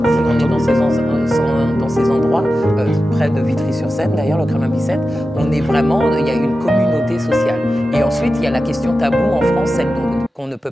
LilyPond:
<<
  \new Staff \with { instrumentName = "Grand piano" } { \time 4/4 \key ees \major \tempo 4 = 94 bes'4 c''4 bes'4 g'8. bes'16 | aes'2. r4 | r8 g'8 bes'4 ees''4 c''4 | d''2 c''8 bes'4 r8 | }
  \new Staff \with { instrumentName = "Grand piano" } { \time 4/4 \key ees \major \tuplet 3/2 { ees,8 bes,8 g8 bes8 ees'8 bes8 ees,8 bes,8 g8 bes8 ees'8 bes8 } | \tuplet 3/2 { aes,8 ees8 bes8 c'8 ees'8 c'8 aes,8 ees8 bes8 c'8 ees'8 c'8 } | ees,8 bes8 ees'8 bes8 bes,8 bes8 ees'8 bes8 | d,8 bes8 c'8 bes8 d,8 f8 c'8 bes8 | }
>>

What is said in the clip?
Si on est dans ces, en- sans- dans ces endroits, près de Vitry-sur-Seine d'ailleurs, le Kremlin Bicêtre, on est vraiment, il y a une communauté sociale. Et ensuite, il y a la question taboue en France, celle dont- qu'on ne peut